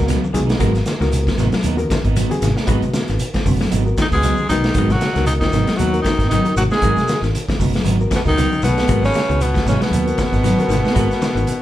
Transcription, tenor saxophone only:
0, 0, Header, 1, 2, 480
1, 0, Start_track
1, 0, Tempo, 518135
1, 558, Time_signature, 4, 2, 24, 8
1, 10757, End_track
2, 0, Start_track
2, 0, Title_t, "Tenor saxophone"
2, 0, Program_c, 0, 66
2, 3720, Note_on_c, 0, 63, 93
2, 3773, Note_off_c, 0, 63, 0
2, 3824, Note_on_c, 0, 68, 108
2, 4144, Note_off_c, 0, 68, 0
2, 4160, Note_on_c, 0, 63, 96
2, 4554, Note_on_c, 0, 66, 92
2, 4568, Note_off_c, 0, 63, 0
2, 4875, Note_off_c, 0, 66, 0
2, 4880, Note_on_c, 0, 63, 84
2, 4942, Note_off_c, 0, 63, 0
2, 5003, Note_on_c, 0, 63, 84
2, 5342, Note_on_c, 0, 66, 90
2, 5356, Note_off_c, 0, 63, 0
2, 5570, Note_off_c, 0, 66, 0
2, 5576, Note_on_c, 0, 63, 84
2, 5813, Note_off_c, 0, 63, 0
2, 5834, Note_on_c, 0, 63, 91
2, 6063, Note_off_c, 0, 63, 0
2, 6088, Note_on_c, 0, 66, 89
2, 6148, Note_off_c, 0, 66, 0
2, 6223, Note_on_c, 0, 68, 95
2, 6668, Note_off_c, 0, 68, 0
2, 7555, Note_on_c, 0, 59, 85
2, 7609, Note_off_c, 0, 59, 0
2, 7669, Note_on_c, 0, 63, 114
2, 7985, Note_off_c, 0, 63, 0
2, 8001, Note_on_c, 0, 59, 102
2, 8349, Note_off_c, 0, 59, 0
2, 8384, Note_on_c, 0, 61, 102
2, 8726, Note_on_c, 0, 59, 91
2, 8740, Note_off_c, 0, 61, 0
2, 8963, Note_off_c, 0, 59, 0
2, 8971, Note_on_c, 0, 61, 87
2, 9090, Note_off_c, 0, 61, 0
2, 9103, Note_on_c, 0, 59, 91
2, 10757, Note_off_c, 0, 59, 0
2, 10757, End_track
0, 0, End_of_file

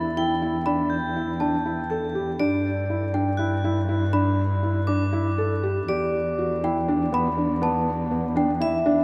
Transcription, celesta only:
0, 0, Header, 1, 2, 480
1, 0, Start_track
1, 0, Key_signature, 1, "minor"
1, 0, Tempo, 496278
1, 648, Time_signature, 7, 3, 24, 8
1, 8740, End_track
2, 0, Start_track
2, 0, Title_t, "Celesta"
2, 0, Program_c, 0, 8
2, 0, Note_on_c, 0, 83, 87
2, 608, Note_off_c, 0, 83, 0
2, 636, Note_on_c, 0, 83, 91
2, 1356, Note_on_c, 0, 81, 73
2, 1377, Note_off_c, 0, 83, 0
2, 2036, Note_off_c, 0, 81, 0
2, 3038, Note_on_c, 0, 79, 71
2, 3996, Note_on_c, 0, 83, 90
2, 4027, Note_off_c, 0, 79, 0
2, 5167, Note_off_c, 0, 83, 0
2, 6423, Note_on_c, 0, 79, 85
2, 6906, Note_on_c, 0, 83, 105
2, 6913, Note_off_c, 0, 79, 0
2, 7379, Note_on_c, 0, 81, 88
2, 7395, Note_off_c, 0, 83, 0
2, 8056, Note_off_c, 0, 81, 0
2, 8094, Note_on_c, 0, 79, 83
2, 8740, Note_off_c, 0, 79, 0
2, 8740, End_track
0, 0, End_of_file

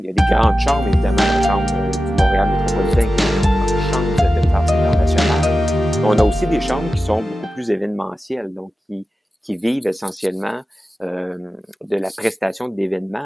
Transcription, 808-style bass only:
0, 0, Header, 1, 2, 480
1, 0, Start_track
1, 0, Key_signature, -2, "major"
1, 0, Tempo, 500000
1, 175, Time_signature, 4, 2, 24, 8
1, 11510, End_track
2, 0, Start_track
2, 0, Title_t, "808-style bass"
2, 0, Program_c, 0, 38
2, 175, Note_on_c, 0, 34, 110
2, 405, Note_off_c, 0, 34, 0
2, 416, Note_on_c, 0, 34, 103
2, 876, Note_off_c, 0, 34, 0
2, 894, Note_on_c, 0, 34, 102
2, 1855, Note_on_c, 0, 38, 95
2, 1869, Note_off_c, 0, 34, 0
2, 2083, Note_off_c, 0, 38, 0
2, 2095, Note_on_c, 0, 31, 113
2, 2786, Note_off_c, 0, 31, 0
2, 2815, Note_on_c, 0, 31, 100
2, 3055, Note_on_c, 0, 33, 100
2, 3070, Note_off_c, 0, 31, 0
2, 3283, Note_off_c, 0, 33, 0
2, 3296, Note_on_c, 0, 31, 103
2, 3986, Note_off_c, 0, 31, 0
2, 4015, Note_on_c, 0, 39, 111
2, 4246, Note_off_c, 0, 39, 0
2, 4257, Note_on_c, 0, 39, 106
2, 4716, Note_off_c, 0, 39, 0
2, 4735, Note_on_c, 0, 39, 104
2, 5696, Note_on_c, 0, 46, 99
2, 5710, Note_off_c, 0, 39, 0
2, 5923, Note_off_c, 0, 46, 0
2, 5935, Note_on_c, 0, 29, 116
2, 6626, Note_off_c, 0, 29, 0
2, 6655, Note_on_c, 0, 41, 98
2, 6885, Note_off_c, 0, 41, 0
2, 11510, End_track
0, 0, End_of_file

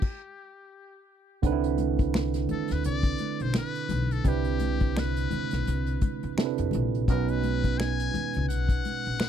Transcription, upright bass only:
0, 0, Header, 1, 3, 480
1, 0, Start_track
1, 0, Key_signature, 0, "major"
1, 0, Tempo, 705882
1, 975, Time_signature, 4, 2, 24, 8
1, 6314, End_track
2, 0, Start_track
2, 0, Title_t, "Upright bass"
2, 0, Program_c, 0, 32
2, 980, Note_on_c, 0, 36, 102
2, 1670, Note_off_c, 0, 36, 0
2, 1843, Note_on_c, 0, 38, 81
2, 1941, Note_on_c, 0, 36, 96
2, 1952, Note_off_c, 0, 38, 0
2, 2128, Note_off_c, 0, 36, 0
2, 2317, Note_on_c, 0, 35, 91
2, 2395, Note_off_c, 0, 35, 0
2, 2658, Note_on_c, 0, 35, 94
2, 2846, Note_off_c, 0, 35, 0
2, 2893, Note_on_c, 0, 36, 110
2, 3587, Note_off_c, 0, 36, 0
2, 3761, Note_on_c, 0, 35, 81
2, 3838, Note_off_c, 0, 35, 0
2, 3862, Note_on_c, 0, 36, 94
2, 4049, Note_off_c, 0, 36, 0
2, 4238, Note_on_c, 0, 40, 86
2, 4316, Note_off_c, 0, 40, 0
2, 4479, Note_on_c, 0, 41, 94
2, 4556, Note_off_c, 0, 41, 0
2, 4585, Note_on_c, 0, 34, 95
2, 4823, Note_off_c, 0, 34, 0
2, 4823, Note_on_c, 0, 35, 108
2, 5512, Note_off_c, 0, 35, 0
2, 5689, Note_on_c, 0, 37, 89
2, 5785, Note_off_c, 0, 37, 0
2, 5785, Note_on_c, 0, 35, 91
2, 5970, Note_off_c, 0, 35, 0
2, 6166, Note_on_c, 0, 34, 89
2, 6241, Note_off_c, 0, 34, 0
2, 6314, End_track
3, 0, Start_track
3, 0, Title_t, "Muted upright bass strokes"
3, 1704, Note_on_c, 9, 29, 46
3, 1772, Note_off_c, 9, 29, 0
3, 3621, Note_on_c, 9, 29, 50
3, 3689, Note_off_c, 9, 29, 0
3, 5542, Note_on_c, 9, 29, 51
3, 5610, Note_off_c, 9, 29, 0
3, 6314, End_track
0, 0, End_of_file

